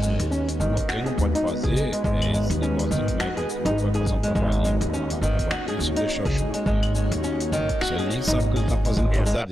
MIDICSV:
0, 0, Header, 1, 5, 480
1, 0, Start_track
1, 0, Tempo, 576923
1, 1701, Time_signature, 4, 2, 24, 8
1, 7790, End_track
2, 0, Start_track
2, 0, Title_t, "Ambient pad"
2, 0, Program_c, 0, 92
2, 0, Note_on_c, 0, 56, 74
2, 0, Note_on_c, 0, 59, 68
2, 0, Note_on_c, 0, 63, 72
2, 0, Note_on_c, 0, 66, 72
2, 0, Note_on_c, 0, 71, 89
2, 3587, Note_off_c, 0, 56, 0
2, 3587, Note_off_c, 0, 59, 0
2, 3588, Note_off_c, 0, 71, 0
2, 3621, Note_on_c, 0, 61, 76
2, 3622, Note_on_c, 0, 73, 89
2, 3623, Note_on_c, 0, 58, 77
2, 7427, Note_off_c, 0, 63, 0
2, 7428, Note_off_c, 0, 58, 0
2, 7428, Note_off_c, 0, 61, 0
2, 7428, Note_off_c, 0, 73, 0
2, 7460, Note_on_c, 0, 59, 76
2, 7461, Note_on_c, 0, 56, 78
2, 7462, Note_on_c, 0, 63, 72
2, 7463, Note_on_c, 0, 71, 89
2, 7790, Note_off_c, 0, 56, 0
2, 7790, Note_off_c, 0, 59, 0
2, 7790, Note_off_c, 0, 63, 0
2, 7790, Note_off_c, 0, 66, 0
2, 7790, Note_off_c, 0, 71, 0
2, 7790, End_track
3, 0, Start_track
3, 0, Title_t, "Nylon-string guitar"
3, 0, Program_c, 1, 24
3, 18, Note_on_c, 1, 56, 72
3, 100, Note_off_c, 1, 56, 0
3, 258, Note_on_c, 1, 61, 73
3, 394, Note_off_c, 1, 61, 0
3, 498, Note_on_c, 1, 51, 75
3, 730, Note_off_c, 1, 51, 0
3, 739, Note_on_c, 1, 66, 87
3, 867, Note_off_c, 1, 66, 0
3, 878, Note_on_c, 1, 68, 65
3, 974, Note_off_c, 1, 68, 0
3, 1121, Note_on_c, 1, 63, 70
3, 1215, Note_off_c, 1, 63, 0
3, 1359, Note_on_c, 1, 68, 72
3, 1587, Note_off_c, 1, 68, 0
3, 1602, Note_on_c, 1, 56, 71
3, 1691, Note_off_c, 1, 56, 0
3, 1700, Note_on_c, 1, 56, 88
3, 1931, Note_off_c, 1, 56, 0
3, 1942, Note_on_c, 1, 56, 67
3, 2022, Note_off_c, 1, 56, 0
3, 2180, Note_on_c, 1, 61, 71
3, 2315, Note_off_c, 1, 61, 0
3, 2421, Note_on_c, 1, 51, 73
3, 2651, Note_off_c, 1, 51, 0
3, 2660, Note_on_c, 1, 66, 89
3, 2788, Note_off_c, 1, 66, 0
3, 2804, Note_on_c, 1, 68, 71
3, 2897, Note_off_c, 1, 68, 0
3, 3042, Note_on_c, 1, 63, 74
3, 3136, Note_off_c, 1, 63, 0
3, 3284, Note_on_c, 1, 68, 76
3, 3509, Note_off_c, 1, 68, 0
3, 3523, Note_on_c, 1, 56, 74
3, 3609, Note_off_c, 1, 56, 0
3, 3619, Note_on_c, 1, 56, 95
3, 3850, Note_off_c, 1, 56, 0
3, 3864, Note_on_c, 1, 56, 78
3, 3943, Note_off_c, 1, 56, 0
3, 4106, Note_on_c, 1, 61, 77
3, 4238, Note_off_c, 1, 61, 0
3, 4346, Note_on_c, 1, 51, 75
3, 4574, Note_off_c, 1, 51, 0
3, 4587, Note_on_c, 1, 66, 85
3, 4711, Note_off_c, 1, 66, 0
3, 4726, Note_on_c, 1, 68, 68
3, 4818, Note_off_c, 1, 68, 0
3, 4962, Note_on_c, 1, 63, 77
3, 5056, Note_off_c, 1, 63, 0
3, 5202, Note_on_c, 1, 68, 77
3, 5428, Note_off_c, 1, 68, 0
3, 5441, Note_on_c, 1, 56, 68
3, 5530, Note_off_c, 1, 56, 0
3, 5542, Note_on_c, 1, 56, 99
3, 5772, Note_off_c, 1, 56, 0
3, 5784, Note_on_c, 1, 56, 69
3, 5863, Note_off_c, 1, 56, 0
3, 6022, Note_on_c, 1, 61, 75
3, 6156, Note_off_c, 1, 61, 0
3, 6261, Note_on_c, 1, 51, 71
3, 6491, Note_off_c, 1, 51, 0
3, 6501, Note_on_c, 1, 66, 93
3, 6628, Note_off_c, 1, 66, 0
3, 6644, Note_on_c, 1, 68, 64
3, 6737, Note_off_c, 1, 68, 0
3, 6885, Note_on_c, 1, 63, 74
3, 6977, Note_off_c, 1, 63, 0
3, 7124, Note_on_c, 1, 68, 69
3, 7349, Note_off_c, 1, 68, 0
3, 7364, Note_on_c, 1, 56, 69
3, 7452, Note_off_c, 1, 56, 0
3, 7463, Note_on_c, 1, 56, 87
3, 7692, Note_off_c, 1, 56, 0
3, 7702, Note_on_c, 1, 56, 71
3, 7782, Note_off_c, 1, 56, 0
3, 7790, End_track
4, 0, Start_track
4, 0, Title_t, "Upright bass"
4, 0, Program_c, 2, 32
4, 0, Note_on_c, 2, 32, 92
4, 125, Note_off_c, 2, 32, 0
4, 161, Note_on_c, 2, 39, 92
4, 497, Note_on_c, 2, 32, 79
4, 509, Note_off_c, 2, 39, 0
4, 617, Note_off_c, 2, 32, 0
4, 979, Note_on_c, 2, 39, 83
4, 1098, Note_off_c, 2, 39, 0
4, 1364, Note_on_c, 2, 37, 77
4, 1445, Note_off_c, 2, 37, 0
4, 1699, Note_on_c, 2, 32, 98
4, 2044, Note_off_c, 2, 32, 0
4, 2078, Note_on_c, 2, 39, 100
4, 2419, Note_on_c, 2, 32, 79
4, 2431, Note_off_c, 2, 39, 0
4, 2538, Note_off_c, 2, 32, 0
4, 3037, Note_on_c, 2, 32, 91
4, 3592, Note_off_c, 2, 32, 0
4, 3622, Note_on_c, 2, 32, 94
4, 3965, Note_off_c, 2, 32, 0
4, 4000, Note_on_c, 2, 39, 97
4, 4339, Note_on_c, 2, 32, 80
4, 4351, Note_off_c, 2, 39, 0
4, 4458, Note_off_c, 2, 32, 0
4, 4817, Note_on_c, 2, 39, 80
4, 4937, Note_off_c, 2, 39, 0
4, 5201, Note_on_c, 2, 37, 80
4, 5284, Note_off_c, 2, 37, 0
4, 5541, Note_on_c, 2, 32, 93
4, 5885, Note_off_c, 2, 32, 0
4, 5919, Note_on_c, 2, 39, 100
4, 6256, Note_on_c, 2, 32, 77
4, 6269, Note_off_c, 2, 39, 0
4, 6377, Note_off_c, 2, 32, 0
4, 6884, Note_on_c, 2, 32, 94
4, 7436, Note_off_c, 2, 32, 0
4, 7461, Note_on_c, 2, 32, 96
4, 7790, Note_off_c, 2, 32, 0
4, 7790, End_track
5, 0, Start_track
5, 0, Title_t, "Drums"
5, 24, Note_on_c, 9, 82, 71
5, 107, Note_off_c, 9, 82, 0
5, 163, Note_on_c, 9, 46, 51
5, 169, Note_on_c, 9, 82, 31
5, 246, Note_off_c, 9, 46, 0
5, 253, Note_off_c, 9, 82, 0
5, 266, Note_on_c, 9, 82, 42
5, 349, Note_off_c, 9, 82, 0
5, 405, Note_on_c, 9, 46, 42
5, 411, Note_on_c, 9, 82, 21
5, 488, Note_off_c, 9, 46, 0
5, 494, Note_off_c, 9, 82, 0
5, 505, Note_on_c, 9, 82, 69
5, 588, Note_off_c, 9, 82, 0
5, 642, Note_on_c, 9, 46, 55
5, 643, Note_on_c, 9, 36, 59
5, 648, Note_on_c, 9, 82, 30
5, 725, Note_off_c, 9, 46, 0
5, 726, Note_off_c, 9, 36, 0
5, 731, Note_off_c, 9, 82, 0
5, 740, Note_on_c, 9, 26, 75
5, 746, Note_on_c, 9, 82, 42
5, 823, Note_off_c, 9, 26, 0
5, 829, Note_off_c, 9, 82, 0
5, 883, Note_on_c, 9, 46, 30
5, 890, Note_on_c, 9, 82, 21
5, 967, Note_off_c, 9, 46, 0
5, 973, Note_off_c, 9, 82, 0
5, 989, Note_on_c, 9, 82, 71
5, 1072, Note_off_c, 9, 82, 0
5, 1125, Note_on_c, 9, 46, 58
5, 1131, Note_on_c, 9, 82, 32
5, 1208, Note_off_c, 9, 46, 0
5, 1214, Note_off_c, 9, 82, 0
5, 1227, Note_on_c, 9, 82, 42
5, 1310, Note_off_c, 9, 82, 0
5, 1362, Note_on_c, 9, 36, 96
5, 1362, Note_on_c, 9, 46, 29
5, 1368, Note_on_c, 9, 82, 19
5, 1445, Note_off_c, 9, 46, 0
5, 1446, Note_off_c, 9, 36, 0
5, 1451, Note_off_c, 9, 82, 0
5, 1470, Note_on_c, 9, 82, 72
5, 1553, Note_off_c, 9, 82, 0
5, 1605, Note_on_c, 9, 46, 52
5, 1612, Note_on_c, 9, 82, 30
5, 1688, Note_off_c, 9, 46, 0
5, 1695, Note_off_c, 9, 82, 0
5, 1701, Note_on_c, 9, 36, 118
5, 1709, Note_on_c, 9, 82, 45
5, 1784, Note_off_c, 9, 36, 0
5, 1793, Note_off_c, 9, 82, 0
5, 1846, Note_on_c, 9, 46, 45
5, 1846, Note_on_c, 9, 75, 59
5, 1852, Note_on_c, 9, 82, 23
5, 1929, Note_off_c, 9, 46, 0
5, 1929, Note_off_c, 9, 75, 0
5, 1935, Note_off_c, 9, 82, 0
5, 1949, Note_on_c, 9, 82, 71
5, 2032, Note_off_c, 9, 82, 0
5, 2085, Note_on_c, 9, 46, 53
5, 2091, Note_on_c, 9, 82, 31
5, 2168, Note_off_c, 9, 46, 0
5, 2175, Note_off_c, 9, 82, 0
5, 2187, Note_on_c, 9, 82, 41
5, 2270, Note_off_c, 9, 82, 0
5, 2324, Note_on_c, 9, 46, 45
5, 2330, Note_on_c, 9, 82, 22
5, 2407, Note_off_c, 9, 46, 0
5, 2413, Note_off_c, 9, 82, 0
5, 2427, Note_on_c, 9, 82, 72
5, 2510, Note_off_c, 9, 82, 0
5, 2564, Note_on_c, 9, 36, 58
5, 2564, Note_on_c, 9, 46, 51
5, 2570, Note_on_c, 9, 82, 31
5, 2647, Note_off_c, 9, 36, 0
5, 2647, Note_off_c, 9, 46, 0
5, 2653, Note_off_c, 9, 82, 0
5, 2662, Note_on_c, 9, 26, 73
5, 2668, Note_on_c, 9, 82, 44
5, 2745, Note_off_c, 9, 26, 0
5, 2752, Note_off_c, 9, 82, 0
5, 2805, Note_on_c, 9, 46, 30
5, 2811, Note_on_c, 9, 82, 21
5, 2888, Note_off_c, 9, 46, 0
5, 2894, Note_off_c, 9, 82, 0
5, 2909, Note_on_c, 9, 82, 73
5, 2992, Note_off_c, 9, 82, 0
5, 3042, Note_on_c, 9, 46, 56
5, 3049, Note_on_c, 9, 82, 34
5, 3125, Note_off_c, 9, 46, 0
5, 3132, Note_off_c, 9, 82, 0
5, 3147, Note_on_c, 9, 82, 46
5, 3230, Note_off_c, 9, 82, 0
5, 3279, Note_on_c, 9, 46, 28
5, 3285, Note_on_c, 9, 82, 20
5, 3362, Note_off_c, 9, 46, 0
5, 3369, Note_off_c, 9, 82, 0
5, 3382, Note_on_c, 9, 36, 94
5, 3384, Note_on_c, 9, 82, 73
5, 3466, Note_off_c, 9, 36, 0
5, 3468, Note_off_c, 9, 82, 0
5, 3523, Note_on_c, 9, 46, 50
5, 3529, Note_on_c, 9, 82, 31
5, 3606, Note_off_c, 9, 46, 0
5, 3612, Note_off_c, 9, 82, 0
5, 3624, Note_on_c, 9, 36, 127
5, 3627, Note_on_c, 9, 82, 42
5, 3707, Note_off_c, 9, 36, 0
5, 3710, Note_off_c, 9, 82, 0
5, 3762, Note_on_c, 9, 46, 42
5, 3768, Note_on_c, 9, 82, 23
5, 3845, Note_off_c, 9, 46, 0
5, 3851, Note_off_c, 9, 82, 0
5, 3866, Note_on_c, 9, 82, 77
5, 3949, Note_off_c, 9, 82, 0
5, 4003, Note_on_c, 9, 46, 52
5, 4009, Note_on_c, 9, 82, 33
5, 4086, Note_off_c, 9, 46, 0
5, 4093, Note_off_c, 9, 82, 0
5, 4109, Note_on_c, 9, 82, 46
5, 4192, Note_off_c, 9, 82, 0
5, 4246, Note_on_c, 9, 46, 44
5, 4252, Note_on_c, 9, 82, 22
5, 4329, Note_off_c, 9, 46, 0
5, 4335, Note_off_c, 9, 82, 0
5, 4352, Note_on_c, 9, 82, 73
5, 4436, Note_off_c, 9, 82, 0
5, 4485, Note_on_c, 9, 36, 59
5, 4486, Note_on_c, 9, 46, 52
5, 4492, Note_on_c, 9, 82, 35
5, 4568, Note_off_c, 9, 36, 0
5, 4569, Note_off_c, 9, 46, 0
5, 4575, Note_off_c, 9, 82, 0
5, 4583, Note_on_c, 9, 26, 74
5, 4589, Note_on_c, 9, 82, 41
5, 4666, Note_off_c, 9, 26, 0
5, 4672, Note_off_c, 9, 82, 0
5, 4724, Note_on_c, 9, 46, 27
5, 4731, Note_on_c, 9, 82, 21
5, 4808, Note_off_c, 9, 46, 0
5, 4814, Note_off_c, 9, 82, 0
5, 4829, Note_on_c, 9, 82, 67
5, 4912, Note_off_c, 9, 82, 0
5, 4963, Note_on_c, 9, 46, 52
5, 4969, Note_on_c, 9, 82, 37
5, 5046, Note_off_c, 9, 46, 0
5, 5052, Note_off_c, 9, 82, 0
5, 5068, Note_on_c, 9, 82, 48
5, 5151, Note_off_c, 9, 82, 0
5, 5203, Note_on_c, 9, 36, 102
5, 5203, Note_on_c, 9, 46, 26
5, 5210, Note_on_c, 9, 82, 22
5, 5287, Note_off_c, 9, 36, 0
5, 5287, Note_off_c, 9, 46, 0
5, 5293, Note_off_c, 9, 82, 0
5, 5307, Note_on_c, 9, 82, 75
5, 5391, Note_off_c, 9, 82, 0
5, 5440, Note_on_c, 9, 46, 47
5, 5447, Note_on_c, 9, 82, 31
5, 5524, Note_off_c, 9, 46, 0
5, 5530, Note_off_c, 9, 82, 0
5, 5542, Note_on_c, 9, 36, 117
5, 5545, Note_on_c, 9, 82, 41
5, 5625, Note_off_c, 9, 36, 0
5, 5628, Note_off_c, 9, 82, 0
5, 5681, Note_on_c, 9, 46, 40
5, 5681, Note_on_c, 9, 75, 56
5, 5687, Note_on_c, 9, 82, 22
5, 5764, Note_off_c, 9, 46, 0
5, 5764, Note_off_c, 9, 75, 0
5, 5770, Note_off_c, 9, 82, 0
5, 5784, Note_on_c, 9, 82, 77
5, 5867, Note_off_c, 9, 82, 0
5, 5921, Note_on_c, 9, 46, 50
5, 5927, Note_on_c, 9, 82, 32
5, 6004, Note_off_c, 9, 46, 0
5, 6011, Note_off_c, 9, 82, 0
5, 6022, Note_on_c, 9, 82, 44
5, 6105, Note_off_c, 9, 82, 0
5, 6161, Note_on_c, 9, 46, 43
5, 6167, Note_on_c, 9, 82, 22
5, 6244, Note_off_c, 9, 46, 0
5, 6250, Note_off_c, 9, 82, 0
5, 6266, Note_on_c, 9, 82, 73
5, 6349, Note_off_c, 9, 82, 0
5, 6400, Note_on_c, 9, 46, 46
5, 6404, Note_on_c, 9, 36, 61
5, 6407, Note_on_c, 9, 82, 30
5, 6484, Note_off_c, 9, 46, 0
5, 6487, Note_off_c, 9, 36, 0
5, 6490, Note_off_c, 9, 82, 0
5, 6500, Note_on_c, 9, 26, 72
5, 6507, Note_on_c, 9, 82, 46
5, 6584, Note_off_c, 9, 26, 0
5, 6590, Note_off_c, 9, 82, 0
5, 6644, Note_on_c, 9, 46, 27
5, 6650, Note_on_c, 9, 82, 21
5, 6727, Note_off_c, 9, 46, 0
5, 6733, Note_off_c, 9, 82, 0
5, 6747, Note_on_c, 9, 82, 72
5, 6830, Note_off_c, 9, 82, 0
5, 6884, Note_on_c, 9, 46, 55
5, 6890, Note_on_c, 9, 82, 35
5, 6967, Note_off_c, 9, 46, 0
5, 6973, Note_off_c, 9, 82, 0
5, 6987, Note_on_c, 9, 82, 47
5, 7071, Note_off_c, 9, 82, 0
5, 7122, Note_on_c, 9, 46, 27
5, 7129, Note_on_c, 9, 82, 21
5, 7206, Note_off_c, 9, 46, 0
5, 7212, Note_off_c, 9, 82, 0
5, 7222, Note_on_c, 9, 36, 103
5, 7227, Note_on_c, 9, 82, 75
5, 7305, Note_off_c, 9, 36, 0
5, 7311, Note_off_c, 9, 82, 0
5, 7364, Note_on_c, 9, 46, 49
5, 7370, Note_on_c, 9, 82, 32
5, 7447, Note_off_c, 9, 46, 0
5, 7453, Note_off_c, 9, 82, 0
5, 7462, Note_on_c, 9, 36, 114
5, 7468, Note_on_c, 9, 82, 42
5, 7545, Note_off_c, 9, 36, 0
5, 7551, Note_off_c, 9, 82, 0
5, 7603, Note_on_c, 9, 46, 40
5, 7609, Note_on_c, 9, 82, 21
5, 7686, Note_off_c, 9, 46, 0
5, 7693, Note_off_c, 9, 82, 0
5, 7707, Note_on_c, 9, 82, 72
5, 7790, Note_off_c, 9, 82, 0
5, 7790, End_track
0, 0, End_of_file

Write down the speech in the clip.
É. Agora, o que ele não pode fazer é esse negócio de o médium entrou, vai fazer um trabalhinho pra amarrar a pombagira e só deixar o chão na frente. Isso ele nem sabe o que ele tá fazendo pra vida dele.